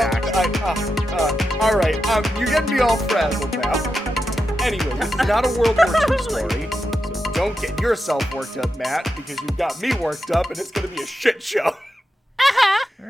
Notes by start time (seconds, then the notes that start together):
Already playing: G#3 G#4 C#5 D#6
0.02 B1, closed hi-hat
0.12 B3, kick, closed hi-hat
0.23 G#1 G#4, closed hi-hat, high woodblock
0.33 G#1 G#4, open hi-hat
0.44 G#1, closed hi-hat, high woodblock
0.55 A3, kick, clap, closed hi-hat
0.65 G#1 G#4, closed hi-hat
0.76 G#1 G#3, open hi-hat, high woodblock
0.87 G#1, closed hi-hat
0.97 G#3, kick, closed hi-hat, high woodblock
1.08 G#1 G#4, closed hi-hat
1.19 G#1 G#4, open hi-hat
1.29 G#1, closed hi-hat, high woodblock
1.40 F#3, kick, clap, closed hi-hat
1.51 G#1 G#4, closed hi-hat, high woodblock
1.61 G#1 G#3, open hi-hat
1.72 G#1, closed hi-hat
1.82 B3, kick, closed hi-hat, high woodblock
1.93 B1 G#4, closed hi-hat
2.04 B1 G#4, open hi-hat, high woodblock
2.14 B1, closed hi-hat
2.25 A3, kick, clap, closed hi-hat
2.36 B1 G#4, closed hi-hat, high woodblock
2.46 B1 G#3, open hi-hat
2.57 B1, closed hi-hat, high woodblock
2.68 G#3, closed hi-hat
2.78 G#1 G#4, closed hi-hat
2.89 G#1 G#4, open hi-hat, high woodblock
2.99 G#1, closed hi-hat
3.10 F#3, clap, closed hi-hat, high woodblock
3.21 B1 G#4, closed hi-hat
3.31 B1 G#3, open hi-hat
3.42 B1, closed hi-hat, high woodblock
3.53 B3, closed hi-hat
3.63 G#1 G#4, closed hi-hat, high woodblock
3.74 G#1 D#4, open hi-hat
3.85 G#1 B3, closed hi-hat
3.95 clap, closed hi-hat, high woodblock
4.06 G#1 B3, closed hi-hat
4.16 G#1 A4, closed hi-hat, high woodblock
4.22 closed hi-hat
4.27 G#1 A3, closed hi-hat
4.32 closed hi-hat
4.38 G#3, kick, closed hi-hat, impact, high woodblock
4.48 G#1 G#4, closed hi-hat
4.59 G#1 G#4, open hi-hat, high woodblock
4.65 G#4
4.70 G#1, closed hi-hat
4.80 F#3, kick, clap, closed hi-hat
4.91 G#1 G#4, closed hi-hat, high woodblock
5.02 G#1 G#3, open hi-hat
5.08 D#5
5.12 G#1, closed hi-hat, high woodblock
5.23 B3, kick, closed hi-hat
5.33 B1 G#4, closed hi-hat
5.44 B1 G#4, open hi-hat, high woodblock
5.51 B1 D#6, closed hi-hat
5.65 A3, kick, clap, closed hi-hat, high woodblock
5.76 B1 G#4, closed hi-hat
5.87 B1 G#3, open hi-hat
5.97 B1, closed hi-hat, high woodblock
6.08 kick, closed hi-hat
6.19 G#1, closed hi-hat, high woodblock
6.29 G#1, open hi-hat
6.40 G#1, closed hi-hat
6.51 kick, clap, closed hi-hat, high woodblock
6.61 B1, closed hi-hat
6.72 B1, open hi-hat, high woodblock
6.82 B1, closed hi-hat
6.93 kick, closed hi-hat
7.04 G#1, closed hi-hat, high woodblock
7.14 G#1, open hi-hat
7.25 G#1, closed hi-hat, high woodblock
7.36 kick, clap, closed hi-hat
7.46 G#1, closed hi-hat
7.57 G#1, open hi-hat, high woodblock
7.68 G#1, closed hi-hat
7.78 kick, closed hi-hat, high woodblock
7.89 closed hi-hat
7.99 open hi-hat
8.10 closed hi-hat, high woodblock
8.21 kick, clap, closed hi-hat
8.31 closed hi-hat, high woodblock
8.42 open hi-hat
8.53 closed hi-hat
8.63 kick, closed hi-hat, high woodblock
8.74 closed hi-hat
8.85 open hi-hat, high woodblock
8.95 closed hi-hat
9.06 kick, clap, closed hi-hat
9.16 closed hi-hat, high woodblock
9.27 open hi-hat
9.38 closed hi-hat, high woodblock
9.48 kick, closed hi-hat
9.59 closed hi-hat
9.70 open hi-hat, high woodblock
9.80 closed hi-hat
9.91 kick, clap, closed hi-hat, high woodblock
10.02 closed hi-hat
10.12 open hi-hat
10.23 closed hi-hat, high woodblock
10.33 kick, closed hi-hat
10.44 closed hi-hat, high woodblock
10.55 open hi-hat
10.65 closed hi-hat
10.76 kick, clap, closed hi-hat, high woodblock
10.87 closed hi-hat
10.97 open hi-hat, high woodblock
11.08 closed hi-hat